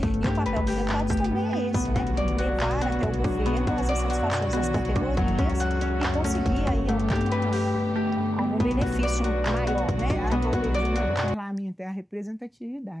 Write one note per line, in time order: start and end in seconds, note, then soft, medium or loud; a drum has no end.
0.00 0.23 G1 loud
0.00 0.87 G2 loud
0.00 3.36 A3 medium
0.00 2.23 C#4 medium
0.00 0.11 F#4 medium
0.00 0.30 F#5 medium
0.00 kick loud
0.00 closed hi-hat medium
0.00 swell medium
0.14 closed hi-hat medium
0.24 0.47 G2 loud
0.24 0.67 G4 medium
0.24 kick medium
0.24 clap loud
0.24 closed hi-hat medium
0.35 closed hi-hat medium
0.46 0.56 F#1 medium
0.46 2.51 B4 loud
0.46 closed hi-hat medium
0.56 1.08 G1 loud
0.56 kick loud
0.56 closed hi-hat medium
0.67 1.10 G4 medium
0.67 open hi-hat loud
0.89 1.30 G2 medium
0.89 clap loud
0.89 closed hi-hat medium
0.99 closed hi-hat medium
1.10 1.31 G1 loud
1.10 1.74 A3 medium
1.10 2.02 G4 medium
1.10 kick loud
1.10 closed hi-hat medium
1.17 closed hi-hat medium
1.24 closed hi-hat medium
1.32 1.74 G2 medium
1.53 1.74 B3 medium
1.74 1.95 B1 loud
1.74 2.59 B2 medium
1.74 5.14 D3 medium
1.74 6.85 F#3 medium
1.74 5.14 B3 medium
1.74 3.45 B3 loud
1.74 6.85 F#4 medium
1.74 kick loud
1.74 closed hi-hat medium
1.74 impact medium
1.85 closed hi-hat medium
1.96 2.99 B1 loud
1.96 2.38 F#4 medium
1.96 kick loud
1.96 closed hi-hat medium
2.07 closed hi-hat medium
2.17 3.88 D5 medium
2.17 closed hi-hat medium
2.28 closed hi-hat medium
2.38 2.81 F#4 medium
2.38 closed hi-hat loud
2.60 3.02 B2 loud
2.60 clap loud
2.60 closed hi-hat medium
2.71 closed hi-hat medium
2.81 3.89 B3 medium
2.81 3.67 F#4 medium
2.81 closed hi-hat loud
2.92 closed hi-hat medium
3.03 3.23 B1 loud
3.03 3.45 B2 medium
3.03 kick loud
3.03 closed hi-hat medium
3.14 closed hi-hat medium
3.24 3.65 B1 loud
3.24 4.31 D4 loud
3.24 kick loud
3.24 closed hi-hat medium
3.46 4.30 B2 medium
3.46 6.56 B3 loud
3.46 closed hi-hat medium
3.57 closed hi-hat medium
3.67 4.22 B1 loud
3.67 4.10 F#4 medium
3.67 kick loud
3.67 closed hi-hat medium
3.78 closed hi-hat medium
3.89 5.45 D5 loud
3.89 closed hi-hat medium
3.99 closed hi-hat medium
4.10 4.52 F#4 medium
4.10 closed hi-hat loud
4.21 4.49 F#2 loud
4.31 4.73 B2 medium
4.31 clap loud
4.31 closed hi-hat medium
4.42 closed hi-hat medium
4.48 4.73 B1 loud
4.53 5.17 B3 medium
4.53 6.96 F#4 medium
4.53 closed hi-hat loud
4.64 closed hi-hat medium
4.74 4.95 B1 loud
4.74 5.17 B2 medium
4.74 kick loud
4.74 closed hi-hat medium
4.85 closed hi-hat medium
4.96 5.16 B1 loud
4.96 5.17 D4 loud
4.96 kick loud
4.96 closed hi-hat medium
5.17 5.38 F#1 loud
5.17 6.02 F#2 loud
5.17 6.87 C#3 medium
5.17 6.94 F#3 loud
5.17 8.57 A3 medium
5.17 kick loud
5.17 closed hi-hat medium
5.28 closed hi-hat medium
5.39 6.42 C#2 loud
5.39 5.81 C#4 medium
5.39 kick loud
5.39 closed hi-hat medium
5.50 closed hi-hat medium
5.60 7.16 F#5 medium
5.60 closed hi-hat medium
5.71 closed hi-hat medium
5.81 6.24 C#4 medium
5.81 closed hi-hat loud
6.03 6.44 F#2 medium
6.03 clap loud
6.03 closed hi-hat medium
6.14 closed hi-hat medium
6.24 6.89 A3 medium
6.24 9.09 C#4 medium
6.24 closed hi-hat loud
6.35 closed hi-hat medium
6.45 6.66 F#1 loud
6.45 6.88 F#2 medium
6.45 kick loud
6.45 closed hi-hat medium
6.56 closed hi-hat medium
6.67 7.08 G1 loud
6.67 6.89 C#4 medium
6.67 kick loud
6.67 closed hi-hat medium
6.88 7.73 G2 loud
6.88 11.34 D3 medium
6.88 10.21 A3 loud
6.88 11.34 B3 medium
6.88 8.58 G4 medium
6.88 closed hi-hat medium
6.99 closed hi-hat medium
7.10 7.74 G2 loud
7.10 7.53 G4 medium
7.10 kick loud
7.10 clap loud
7.10 closed hi-hat medium
7.15 closed hi-hat medium
7.21 closed hi-hat medium
7.26 closed hi-hat soft
7.32 9.36 B4 loud
7.32 closed hi-hat medium
7.42 closed hi-hat medium
7.53 7.96 G4 medium
7.53 open hi-hat loud
7.74 8.16 G2 medium
7.96 8.60 A3 medium
7.96 8.88 G4 medium
8.17 8.60 G2 medium
8.39 8.60 B3 medium
8.60 8.81 B1 loud
8.60 9.44 B2 medium
8.60 11.34 F#3 medium
8.60 10.31 B3 loud
8.60 11.34 F#4 medium
8.60 kick loud
8.60 closed hi-hat medium
8.71 closed hi-hat medium
8.81 9.85 B1 loud
8.81 9.24 F#4 medium
8.81 kick medium
8.81 closed hi-hat medium
8.92 closed hi-hat medium
9.03 10.74 D5 medium
9.03 closed hi-hat medium
9.14 closed hi-hat medium
9.24 9.67 F#4 medium
9.24 closed hi-hat loud
9.46 9.87 B2 medium
9.46 clap loud
9.46 closed hi-hat medium
9.57 closed hi-hat medium
9.67 10.74 B3 medium
9.67 10.52 F#4 medium
9.67 closed hi-hat loud
9.78 closed hi-hat medium
9.89 10.09 B1 loud
9.89 10.31 B2 medium
9.89 kick medium
9.89 closed hi-hat medium
9.99 closed hi-hat medium
10.10 10.51 B1 loud
10.10 11.17 D4 loud
10.10 kick loud
10.10 closed hi-hat medium
10.31 11.16 B2 medium
10.31 11.34 B3 loud
10.31 closed hi-hat medium
10.42 closed hi-hat medium
10.53 11.08 B1 loud
10.53 10.96 F#4 medium
10.53 kick medium
10.53 closed hi-hat medium
10.64 closed hi-hat medium
10.74 11.34 D5 loud
10.74 closed hi-hat medium
10.85 closed hi-hat medium
10.96 11.34 F#4 medium
10.96 closed hi-hat loud
11.07 11.34 F#2 loud
11.17 11.34 B2 medium
11.17 clap loud
11.17 closed hi-hat medium
11.28 closed hi-hat medium